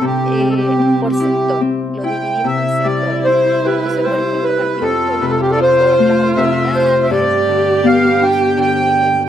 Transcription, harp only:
X:1
M:3/4
L:1/8
Q:1/4=77
K:C
V:1 name="Harp" clef=bass
C, G, C E C E | C, G, E G G,2 | F,, C, F, A, C,2 | G,, D, B, D D,2 |]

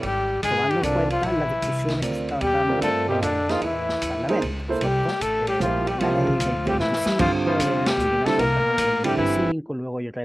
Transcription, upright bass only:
X:1
M:3/4
L:1/8
Q:"Swing" 1/4=151
K:F
V:1 name="Upright bass" clef=bass
_A,,,2 G,,,2 C,,2 | B,,,2 C,,2 D,,2 | _E,,2 G,,2 F,,2 | E,,2 ^D,,2 _D,,2 |
C,, z A,,,2 B,,,2 | C,,2 D,,2 A,, z | G,,2 E,,2 D,, z | C,, z B,,,2 G,,,2 |]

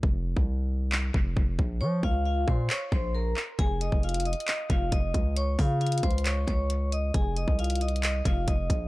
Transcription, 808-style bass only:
X:1
M:4/4
L:1/16
Q:1/4=135
K:Fm
V:1 name="808-style bass" clef=bass
F,,,3 C,,6- C,, F,,,2 F,,,2 B,,,2 | F,2 D,,4 B,,2 z2 B,,,4 z2 | F,,,3 F,,,4 z3 F,,,2 F,,,2 D,,2- | D,,2 D,4 D,,4 D,,6 |
F,,,3 C,,6- C,, F,,,2 F,,,2 B,,,2 |]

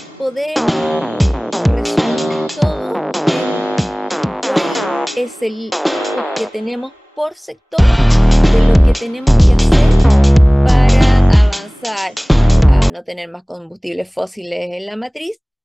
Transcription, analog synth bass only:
X:1
M:4/4
L:1/16
Q:"Swing 16ths" 1/4=93
K:Ebm
V:1 name="Analog synth bass" clef=bass
z3 E,,3 E,,,2 E,,, B,,,3 E,,3 z | A,,,2 A,,, A,,,6 A,,,2 D,,2 D,,2 z | z3 A,,,3 A,,,2 z8 | E,,, E,,,6 z2 E,,,3 E,,,2 D,,2- |
D,,2 G,,,4 z6 E,,,2 G,,,2 |]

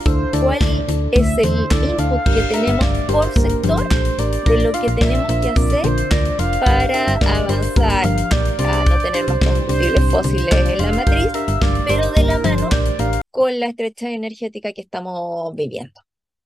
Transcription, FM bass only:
X:1
M:4/4
L:1/16
Q:1/4=109
K:Gdor
V:1 name="FM bass" clef=bass
D,,2 D,,2 D,,2 D,,2 D,,2 E,,2 D,,2 D,,2 | G,,,2 z G,,, G,,,2 G,,,2 G,,,2 G,,,2 B,,,2 A,,,2 | B,,,2 z B,,, B,,,2 B,,,2 B,,,2 B,,,2 D,,2 F,,,2 | G,,,2 z G,,, G,,,2 G,,,2 G,,,2 G,,,2 B,,,2 C,,2- |
C,,2 z C,, C,,2 C,,2 C,,2 C,,2 C,,2 F,,,2 | G,,,2 z G,,, G,,,2 G,,,2 G,,,2 G,,,2 B,,,2 A,,,2 |]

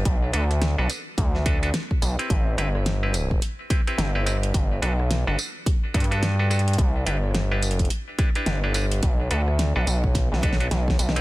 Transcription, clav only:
X:1
M:4/4
L:1/16
Q:"Swing 16ths" 1/4=107
K:Bphr
V:1 name="Clav"
z2 [DFAB] z2 [DFAB] z4 [DFAB] [DFAB] z3 [CEGB]- | [CEGB]2 [CEGB] z2 [CEGB] z4 [CEGB] [CEGB]2 [CEGB] [CEGB] z | z2 [DFAB] z2 [DFAB] z4 [DFAB] [DFAB]2 [DFAB] [DFAB] z | z2 [DEGB] z2 [DEGB] z4 [DEGB] [DEGB]2 [DEGB] [DEGB] z |
z2 [DFAB] z2 [DFAB] z4 [DFAB] [DFAB] z3 [CEGB] |]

